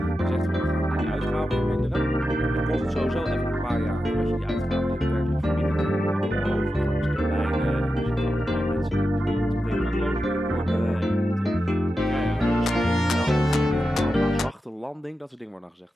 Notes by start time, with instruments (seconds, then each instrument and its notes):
Already playing: tonewheel organ A#3 D4 G4
0.03 fingered electric bass E2
0.19 fingered electric bass F2, tonewheel organ G3 A3 C4 D#4 F4, tine electric piano A3 D#4 F4 C5
0.48 tonewheel organ C4 D#4 G4
0.54 tine electric piano A3 D#4 F4 C5
0.63 fingered electric bass D#2
0.91 tonewheel organ B3 D4 G4
0.99 tine electric piano A3 D#4 F4 G4
1.06 fingered electric bass G1, tine electric piano G2, tonewheel organ G#3 B3 F4
1.21 tine electric piano G#3 F4 G4 B4
1.51 fingered electric bass A#1, tine electric piano G#3 F4 G4 B4
1.79 fingered electric bass B1
1.93 fingered electric bass C2, tine electric piano C3 A#3 D#4 G4 C5, tonewheel organ D#3 A#3 D4 D#4 G4 A#4
2.22 tonewheel organ D#4 G4 C5
2.30 tine electric piano A#3 D#4 G4 A#4
2.39 fingered electric bass A#1
2.74 tine electric piano A#3 D#4 G4 C5, tonewheel organ G#4
2.80 fingered electric bass F1, tonewheel organ G3 A#3 C4 D#4 A4
2.96 tine electric piano A#3 F4 G4 D#5
3.09 tonewheel organ A#3 D#4 G4
3.26 fingered electric bass G1, tine electric piano A#3 F4 G4 D#5
3.53 tonewheel organ A#3 D4 F4
3.68 fingered electric bass F1, tonewheel organ F3 A#3 D4, tine electric piano A#3 D4 F4 D5
4.05 tine electric piano A#3 D4 F4 A4
4.14 fingered electric bass G1
4.49 tine electric piano A#3 D4 F4 D5
4.56 fingered electric bass F1, tonewheel organ F3 A3 C4
4.71 tine electric piano A3 C4 F4 C5
5.01 fingered electric bass C#2, tine electric piano A3 C4 F4 A4
5.28 fingered electric bass D2
5.43 fingered electric bass D#2, tine electric piano D#3 A#3 D#4 G4 D5, tonewheel organ F3 G3 D4 G4 A#4
5.71 tonewheel organ D4 A4
5.79 tine electric piano A#3 D#4 G4 D5
5.87 fingered electric bass G2
6.23 tine electric piano A#3 D#4 G4 A4
6.30 fingered electric bass G1, tine electric piano G2, tonewheel organ F3 G#3 B3 F4 B4 D5
6.45 tine electric piano G#3 F4 G4 B4
6.57 tonewheel organ D4 F4 B4
6.74 fingered electric bass C#2, tine electric piano G#3 F4 G4 D5
7.03 fingered electric bass D2
7.16 fingered electric bass D#2, tonewheel organ D#3 A#3 C4 D4 A4, tine electric piano D#3 A#3 D#4 G4 C5
7.45 tonewheel organ G4 A#4
7.53 tine electric piano A#3 D#4 G4 C5
7.62 fingered electric bass C2
7.87 tonewheel organ G4 A#4
7.96 tine electric piano A#3 D#4 G4 A#4
8.06 fingered electric bass A#1
8.17 tine electric piano A#3 D#4 G4 C5
8.47 fingered electric bass F1, tine electric piano A#3 D#4 G4 C5
8.76 fingered electric bass F#1
8.91 fingered electric bass G1, tine electric piano G2 G3 D4 F4 A#4, tonewheel organ A#3 D4 G4
9.19 tonewheel organ A#3 D4 F4
9.27 tine electric piano G3 D4 F4 A4
9.36 fingered electric bass A1
9.62 tonewheel organ A3 A#3 F4
9.71 tine electric piano G3 D4 F4 G4, tonewheel organ C5
9.80 fingered electric bass A#1, tonewheel organ D4 F4 A#4
9.93 tine electric piano G3 D4 F4 G4
10.16 tonewheel organ A#3 D4 G4
10.23 fingered electric bass D#1, tine electric piano G3 D4 F4 C5
10.49 fingered electric bass E1, tonewheel organ C4 D#4 A4
10.65 fingered electric bass F2, tonewheel organ G3 A3 D#4, tine electric piano A3 D#4 F4 C5
11.02 tine electric piano A3 D#4 F4 C5
11.10 fingered electric bass G2
11.46 tine electric piano A3 D#4 F4 D#5
11.54 fingered electric bass F2
11.68 tine electric piano A3 D#4 F4 G4
11.97 fingered electric bass G#1, tine electric piano A3 D#4 F4 C5, horn section C4 D#4 G4
12.25 fingered electric bass A1
12.40 fingered electric bass A#1, tine electric piano A#2 A#3 D4 F4 D5, tonewheel organ F3 A#3 D4 A#4, horn section D4 F4 A4
12.67 horn section D4 F4 A#4, clap
12.75 tine electric piano A#3 D4 F4 F5
12.84 fingered electric bass F2
13.10 tine electric piano A#3 D4 F4 D5, clap
13.26 fingered electric bass D2, tine electric piano D3 A3 D4 F#4 C5, tonewheel organ F#3 C4 D4 G#4, horn section C4 F#4 A4
13.32 tonewheel organ A4
13.53 tine electric piano A3 D4 F#4 A4, clap
13.70 fingered electric bass F1, horn section A3 C4 F#4
13.97 fingered electric bass F#1, tine electric piano A3 D4 F#4 C5, clap
14.13 fingered electric bass G1, tine electric piano G2 G3 A#3 D4 A#4, tonewheel organ G3 A#3 D4 A#4, horn section A#3 D4 G4
14.40 horn section D4 G4 A#4, clap